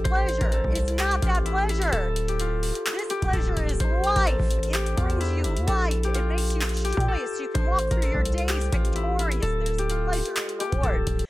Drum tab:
HH |x-----x--x--x-----x--x--x--x--x--x--x-----x--x--|x-----x--x--x-----o--x--x--x--x--x--x-----x--x--|x-----x--x--x-----x--x--x--x--x--x--x-----x--x--|x-----x--x--x-----o--x--x-x-x-x-x-x-------------|
CP |------------------------x-----------------------|------------------------x-----------------------|------------------------x-----------------------|------------------------x-----------------------|
BD |o--------o-----o--------------o-----------------|---------------------------------o--o-----o-----|o--------o-----o--------------o-----------------|---------------------------------o--------------|

HH |x-----x--x--x-----x--x--x--x--x--x--x-----x--x--|x-----x--x--x-----o--x--x--x--x--x--x-----x--x--|
CP |------------------------x-----------------------|------------------------x-----------------------|
BD |o--------o-----o--------------o-----------------|---------------------------------o--o-----o-----|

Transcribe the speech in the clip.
pleasure. It's not that pleasure. This pleasure is life. It brings you light. It makes you joyous. You can walk through your days victorious. There's pleasure in the Lord.